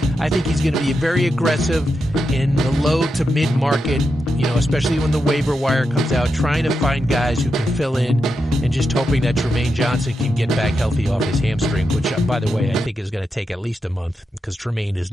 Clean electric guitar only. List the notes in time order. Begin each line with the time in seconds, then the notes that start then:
0.02 C#3
0.46 D#3
0.74 C#3
0.88 C3
1.16 C#3
1.44 A#2
1.58 F3
1.87 C#3
2.15 D#3
2.29 C#3
2.56 D#3
2.86 C#3
3.28 D#3
3.56 muted clean electric guitar stroke
3.85 D#3
3.98 C#3
4.27 D#3
4.55 C#3
4.69 C#3
4.98 D#3
5.26 C#3
5.69 C#3
5.97 D#3
6.10 F3
6.39 C#3
6.68 D#3
6.81 C#3
7.10 D#3
7.38 C#3
7.67 F3
8.10 C#3
8.52 C#3
8.80 D#3
9.08 C#3
9.22 C#3
9.51 D#3
9.79 C#3
9.93 C3
10.21 C#3
10.49 D#3
10.63 F3
10.92 C#3
11.20 D#3
11.33 C#3
11.62 D#3
11.90 C#3
12.17 F3
12.31 D#3
12.60 C#3